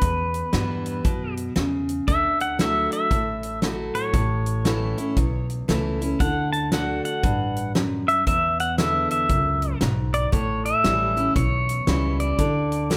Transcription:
0.00 1.01 E2 medium
0.00 0.41 E2 medium
0.00 1.34 B4 loud
0.00 kick medium
0.00 closed hi-hat medium
0.34 closed hi-hat medium
0.53 0.97 G2 medium
0.53 1.03 E3 medium
0.53 1.03 G3 medium
0.53 1.03 B3 medium
0.53 1.04 E4 medium
0.53 snare loud
0.53 closed hi-hat medium
0.86 closed hi-hat medium
1.04 1.49 F#2 medium
1.04 1.54 B2 medium
1.04 kick loud
1.04 closed hi-hat medium
1.37 closed hi-hat medium
1.56 2.00 E2 medium
1.56 2.06 C#3 medium
1.56 snare loud
1.56 closed hi-hat medium
1.89 closed hi-hat medium
2.08 2.86 D2 medium
2.08 3.07 D3 medium
2.08 2.38 E5 loud
2.08 kick medium
2.08 closed hi-hat medium
2.40 2.59 F#5 loud
2.40 closed hi-hat medium
2.59 3.09 F#3 soft
2.59 3.09 A3 medium
2.59 3.09 E4 medium
2.59 3.10 F#4 medium
2.59 2.91 E5 medium
2.59 snare loud
2.59 closed hi-hat medium
2.92 3.59 E5 medium
2.92 closed hi-hat medium
3.11 3.90 A1 medium
3.11 4.10 A2 medium
3.11 kick loud
3.11 closed hi-hat medium
3.43 closed hi-hat medium
3.62 4.12 F#3 medium
3.62 4.12 A3 medium
3.62 4.13 E4 medium
3.62 4.13 F#4 medium
3.62 snare medium
3.62 closed hi-hat medium
3.95 5.46 C#5 loud
3.95 closed hi-hat medium
4.14 4.92 A1 medium
4.14 5.13 A2 medium
4.14 kick loud
4.14 closed hi-hat medium
4.46 closed hi-hat medium
4.65 4.97 E3 medium
4.65 4.97 A3 medium
4.65 4.97 C#4 medium
4.65 4.96 E4 medium
4.65 snare loud
4.65 closed hi-hat medium
4.98 5.17 C#4 soft
4.98 5.16 E4 medium
4.98 closed hi-hat medium
5.17 5.61 B1 medium
5.17 6.17 E2 medium
5.17 kick loud
5.17 closed hi-hat medium
5.50 closed hi-hat soft
5.68 6.13 C#2 medium
5.68 6.00 E3 medium
5.68 6.00 A3 medium
5.68 6.00 C#4 medium
5.68 6.00 E4 medium
5.68 snare medium
5.68 closed hi-hat medium
6.01 6.20 C#4 soft
6.01 6.20 E4 soft
6.01 closed hi-hat medium
6.20 6.99 D2 medium
6.20 6.71 D3 medium
6.20 6.52 F#5 medium
6.20 kick loud
6.20 closed hi-hat medium
6.53 6.70 A5 loud
6.53 closed hi-hat soft
6.72 7.22 D3 medium
6.72 7.22 A3 medium
6.72 7.22 D4 medium
6.72 7.22 F#4 medium
6.72 7.04 F#5 medium
6.72 snare loud
6.72 closed hi-hat medium
7.05 7.71 F#5 medium
7.05 closed hi-hat medium
7.23 8.02 A1 medium
7.23 7.73 G2 medium
7.23 kick loud
7.23 closed hi-hat medium
7.57 closed hi-hat medium
7.75 8.25 F#2 medium
7.75 snare loud
7.75 closed hi-hat medium
8.08 8.26 E5 medium
8.08 closed hi-hat medium
8.27 9.26 E2 medium
8.27 9.05 E2 medium
8.27 8.60 E5 loud
8.27 kick medium
8.27 closed hi-hat medium
8.60 8.78 F#5 loud
8.60 closed hi-hat medium
8.78 9.28 D3 medium
8.78 9.28 G#3 medium
8.78 9.28 B3 medium
8.78 9.29 E4 medium
8.78 9.09 E5 medium
8.78 snare loud
8.78 closed hi-hat medium
9.11 9.78 E5 medium
9.11 closed hi-hat medium
9.29 9.73 C#2 medium
9.29 9.79 F#2 medium
9.29 kick loud
9.29 closed hi-hat medium
9.62 closed hi-hat medium
9.81 10.25 B1 medium
9.81 10.31 G#2 medium
9.81 snare medium
9.81 closed hi-hat medium
10.14 10.33 D5 medium
10.14 closed hi-hat medium
10.32 10.72 A1 medium
10.32 11.32 A2 medium
10.32 10.65 C#5 medium
10.32 kick loud
10.32 closed hi-hat medium
10.65 11.36 E5 loud
10.65 closed hi-hat medium
10.84 11.28 A1 medium
10.84 11.16 E3 medium
10.84 11.16 G3 medium
10.84 11.16 C#4 medium
10.84 11.15 E4 medium
10.84 snare loud
10.84 closed hi-hat medium
11.17 11.36 C#4 soft
11.17 11.35 E4 medium
11.17 closed hi-hat soft
11.36 11.80 B1 medium
11.36 12.35 E2 medium
11.36 12.20 C#5 medium
11.36 kick loud
11.36 closed hi-hat medium
11.69 closed hi-hat medium
11.87 12.31 C#2 medium
11.87 12.37 E3 medium
11.87 12.37 G3 medium
11.87 12.38 C#4 medium
11.87 12.38 E4 medium
11.87 snare loud
11.87 closed hi-hat medium
12.20 12.97 D5 medium
12.20 closed hi-hat medium
12.39 12.97 D2 medium
12.39 12.89 D3 medium
12.39 kick medium
12.39 closed hi-hat medium
12.72 closed hi-hat medium
12.90 12.97 D3 medium
12.90 12.97 A3 medium
12.90 12.97 D4 medium
12.90 12.97 F#4 medium
12.90 snare medium
12.90 closed hi-hat medium

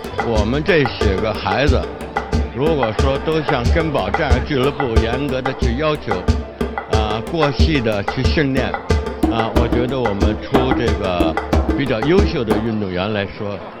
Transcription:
0.04 djembe slap medium
0.04 shekere soft
0.18 bombo rim medium
0.18 cowbell soft
0.18 djembe tone medium
0.18 shekere soft
0.36 bombo low medium
0.36 cowbell soft
0.36 djembe bass medium
0.36 shekere medium
0.53 djembe bass soft
0.53 shekere soft
0.68 cowbell soft
0.68 djembe slap soft
0.85 bombo rim medium
0.85 djembe slap medium
1.01 bombo low medium
1.01 cowbell medium
1.01 djembe slap soft
1.01 djembe bass medium
1.01 shekere medium
1.18 cowbell soft
1.18 djembe tone medium
1.35 djembe slap medium
1.51 bombo rim medium
1.51 cowbell soft
1.51 djembe slap soft
1.67 bombo low medium
1.67 djembe slap soft
1.67 djembe tone medium
1.67 djembe bass medium
1.67 shekere medium
1.83 cowbell soft
1.83 djembe slap soft
2.01 djembe slap medium
2.16 bombo rim medium
2.16 cowbell soft
2.16 djembe tone medium
2.16 shekere soft
2.33 bombo rim soft
2.33 bombo low loud
2.33 cowbell soft
2.33 djembe bass medium
2.33 shekere medium
2.66 cowbell soft
2.66 djembe slap medium
2.66 djembe tone medium
2.83 bombo rim medium
2.99 bombo low loud
2.99 cowbell medium
2.99 djembe slap soft
2.99 djembe bass medium
2.99 shekere medium
3.15 cowbell soft
3.15 djembe tone medium
3.32 djembe slap medium
3.48 bombo rim medium
3.48 cowbell soft
3.48 djembe slap soft
3.65 bombo low loud
3.65 djembe slap soft
3.65 djembe tone medium
3.65 djembe bass medium
3.65 shekere medium
3.80 cowbell soft
3.80 djembe slap soft
3.98 djembe slap medium
4.14 bombo rim medium
4.14 cowbell soft
4.14 shekere soft
4.30 bombo rim soft
4.30 bombo low loud
4.30 cowbell soft
4.30 djembe bass medium
4.30 shekere medium
4.63 cowbell soft
4.63 djembe slap medium
4.80 bombo rim medium
4.96 bombo low medium
4.96 cowbell medium
4.96 djembe slap soft
4.96 djembe bass medium
4.96 shekere medium
5.12 cowbell soft
5.12 djembe tone medium
5.29 djembe slap medium
5.45 bombo rim medium
5.45 cowbell soft
5.45 djembe slap soft
5.62 djembe slap soft
5.62 djembe tone medium
5.62 djembe bass medium
5.62 shekere medium
5.95 djembe slap medium
6.11 bombo rim medium
6.11 cowbell soft
6.11 djembe tone medium
6.11 shekere soft
6.28 bombo rim soft
6.28 bombo low loud
6.28 cowbell medium
6.28 djembe bass medium
6.28 shekere medium
6.61 cowbell soft
6.61 djembe slap medium
6.61 djembe tone medium
6.78 bombo rim medium
6.93 bombo low loud
6.93 cowbell medium
6.93 djembe slap soft
6.93 djembe bass medium
6.93 shekere medium
7.10 cowbell soft
7.10 djembe slap soft
7.10 djembe tone medium
7.27 djembe slap medium
7.42 bombo rim medium
7.42 cowbell soft
7.42 shekere soft
7.59 bombo low loud
7.59 djembe tone medium
7.59 djembe bass medium
7.59 shekere medium
7.75 cowbell soft
7.75 shekere soft
7.92 bombo rim soft
7.92 djembe slap medium
7.92 shekere soft
8.08 bombo rim medium
8.08 cowbell soft
8.08 djembe slap soft
8.08 djembe tone medium
8.08 shekere soft
8.24 bombo low loud
8.24 cowbell soft
8.24 djembe bass medium
8.24 shekere medium
8.41 djembe slap soft
8.57 cowbell soft
8.57 djembe slap medium
8.57 djembe tone medium
8.57 shekere soft
8.74 bombo rim medium
8.90 bombo low loud
8.90 cowbell medium
8.90 djembe slap soft
8.90 djembe bass medium
8.90 shekere medium
9.06 cowbell soft
9.06 djembe tone medium
9.23 djembe slap medium
9.23 djembe tone medium
9.39 bombo rim medium
9.39 cowbell soft
9.39 djembe slap soft
9.56 bombo low loud
9.56 djembe slap soft
9.56 djembe slap medium
9.56 djembe tone medium
9.56 djembe bass medium
9.56 shekere medium
9.72 cowbell soft
9.72 djembe slap soft
9.72 djembe tone medium
9.89 djembe slap medium
10.05 bombo rim medium
10.05 cowbell soft
10.05 djembe tone medium
10.05 shekere soft
10.21 bombo rim soft
10.21 bombo low loud
10.21 cowbell medium
10.21 djembe tone medium
10.21 djembe bass medium
10.21 shekere medium
10.54 cowbell medium
10.54 djembe slap medium
10.54 djembe tone medium
10.71 bombo rim medium
10.71 djembe tone medium
10.87 bombo low loud
10.87 cowbell medium
10.87 djembe slap soft
10.87 djembe bass medium
10.87 shekere medium
11.04 cowbell medium
11.04 djembe tone medium
11.20 djembe slap medium
11.20 djembe tone medium
11.37 bombo rim medium
11.37 cowbell medium
11.37 djembe slap soft
11.53 bombo low loud
11.53 djembe slap medium
11.53 djembe slap soft
11.53 djembe tone medium
11.53 djembe bass medium
11.53 shekere medium
11.69 cowbell medium
11.69 djembe slap soft
11.69 djembe tone medium
11.86 djembe slap medium
12.02 bombo rim medium
12.02 cowbell soft
12.02 djembe tone medium
12.02 shekere soft
12.18 bombo rim soft
12.18 bombo low loud
12.18 cowbell medium
12.18 djembe tone medium
12.18 djembe bass medium
12.18 shekere medium
12.50 cowbell medium
12.50 djembe slap medium
12.50 djembe tone medium

